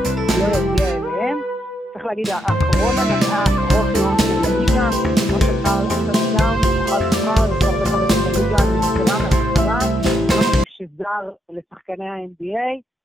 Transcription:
Already playing: fm electric piano G3 C4 E4 C5, clean electric guitar G3 C4, analog synth lead B4
0.04 slap bass C2, fm electric piano G3 C4 E4 C5, clean electric guitar D4, closed hi-hat
0.17 clean electric guitar E4, analog synth lead A4
0.29 slap bass A1, fm electric piano G3 C4 E4 A4, clean electric guitar C4, analog synth lead A4, snare, closed hi-hat
0.53 slap bass F1, fm electric piano G3 C4 E4 C5, clean electric guitar G3, analog synth lead G4, closed hi-hat
0.78 analog synth lead G4, kick, crash
1.02 analog synth lead B4
2.24 snare
2.48 analog synth lead C5, mid tom
2.60 floor tom
2.72 slap bass C2, string machine C3 G3 D4 E4, fm electric piano G3 D4 E4 C5, kick, crash
2.96 fm electric piano G3 D4 E4 C5, analog synth lead E5, closed hi-hat
3.09 slap bass C3
3.21 fm electric piano G3 D4 E4 C5, analog synth lead D5, snare, closed hi-hat, tambourine
3.45 slap bass C2, fm electric piano G3 D4 E4 C5, kick, closed hi-hat
3.58 analog synth lead C5
3.69 slap bass C2, fm electric piano G3 D4 E4 C5, analog synth lead C5, kick, closed hi-hat
3.94 slap bass D2, fm electric piano G3 D4 E4 C5, analog synth lead A4, closed hi-hat
4.18 slap bass C2, fm electric piano G3 D4 E4 C5, analog synth lead A4, snare, closed hi-hat, tambourine
4.43 slap bass B1, fm electric piano G3 D4 E4 C5, analog synth lead B4, closed hi-hat
4.68 slap bass C2, string machine C3 A3, fm electric piano A3 E4 G4 C5, analog synth lead C5, kick, closed hi-hat
4.92 fm electric piano A3 E4 G4 B4, closed hi-hat
5.04 slap bass D2
5.16 fm electric piano A3 E4 G4 C5, snare, closed hi-hat, tambourine
5.29 slap bass C2
5.41 slap bass C3, fm electric piano A3 E4 G4 C5, kick, closed hi-hat
5.65 slap bass C2, fm electric piano A3 E4 G4 C5, closed hi-hat
5.89 slap bass E2, fm electric piano A3 E4 G4 C5, closed hi-hat
6.14 fm electric piano A3 E4 G4 C5, snare, closed hi-hat, tambourine
6.38 slap bass G1, fm electric piano A3 E4 G4 C5, analog synth lead C5, kick, closed hi-hat
6.63 slap bass F1, string machine C3 G3 F4, fm electric piano A3 F4 G4 C5, kick, closed hi-hat
6.87 fm electric piano A3 F4 G4 C5, analog synth lead E5, closed hi-hat
7.00 slap bass F2
7.12 fm electric piano A3 F4 G4 C5, analog synth lead D5, snare, closed hi-hat, tambourine
7.36 slap bass G1, fm electric piano A3 F4 G4 C5, kick, closed hi-hat
7.51 analog synth lead C5
7.61 slap bass G1, fm electric piano A3 F4 G4 C5, analog synth lead D5, kick, closed hi-hat
7.85 slap bass A1, fm electric piano A3 F4 G4 C5, analog synth lead D5, closed hi-hat
8.09 slap bass G1, fm electric piano A3 F4 G4 C5, analog synth lead C5, snare, closed hi-hat, tambourine
8.34 slap bass G1, fm electric piano A3 F4 G4 C5, analog synth lead B4, closed hi-hat
8.58 slap bass A1, fm electric piano A3 E4 G4 C5, string machine E4, analog synth lead A4, kick, closed hi-hat
8.82 fm electric piano A3 E4 G4 C5, closed hi-hat
8.95 slap bass C2
9.07 fm electric piano A3 E4 G4 C5, analog synth lead C5, snare, closed hi-hat, tambourine
9.19 slap bass A1
9.31 slap bass A2, fm electric piano A3 E4 G4 C5, analog synth lead C5, kick, closed hi-hat
9.56 slap bass A1, fm electric piano A3 E4 G4 C5, analog synth lead E5, kick, closed hi-hat
9.80 slap bass C2, fm electric piano A3 E4 G4 C5, closed hi-hat
10.04 slap bass A1, fm electric piano A3 E4 G4 C5, snare
10.29 slap bass B1, fm electric piano A3 E4 G4 C5, analog synth lead C5, snare
10.41 snare
10.53 slap bass C2, string machine D3 C4, clean electric guitar E3, fm electric piano G3 D4 E4 C5, kick, splash

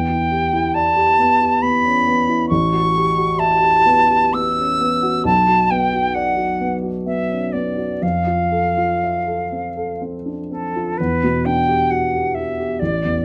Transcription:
Already playing: grand piano E2, flute G5
0.10 grand piano E4
0.31 grand piano G4
0.53 grand piano E4
0.74 grand piano D5, flute A5
0.96 grand piano G4
1.19 grand piano B3
1.41 grand piano G4
1.62 grand piano B3, flute B5
1.85 grand piano C#4
2.07 grand piano B3
2.29 grand piano E4
2.49 grand piano A1, flute C#6
2.73 grand piano F#4
2.95 grand piano G4
3.17 grand piano F#4
3.39 grand piano E5, flute A5
3.62 grand piano G4
3.86 grand piano B3
4.10 grand piano G4
4.33 grand piano B3, flute E6
4.58 grand piano C#4
4.81 grand piano B3
5.03 grand piano F#4
5.25 grand piano B1, flute A5
5.48 grand piano F#4
5.70 grand piano B3, flute G5
5.94 grand piano F#4
6.14 grand piano D5, flute F#5
6.36 grand piano F#4
6.61 grand piano B3
6.83 grand piano F#4
7.06 grand piano B3, flute E5
7.30 grand piano C#4
7.52 grand piano B3, flute D5
7.77 grand piano F#4
8.02 grand piano F2, flute F5
8.27 grand piano F4
8.52 grand piano A4
8.77 grand piano F4
9.04 grand piano E5
9.28 grand piano A4
9.52 grand piano C4
9.77 grand piano A4
10.01 grand piano C4
10.26 grand piano D4
10.50 grand piano C4, flute A4
10.76 grand piano F4
10.97 grand piano E2, flute B4
11.23 grand piano B2
11.45 grand piano D4, flute G5
11.69 grand piano G4
11.90 grand piano F#4, flute F#5
12.15 grand piano G4
12.34 grand piano F#4, flute E5
12.60 grand piano G4
12.79 grand piano A1, flute D5
13.04 grand piano E2

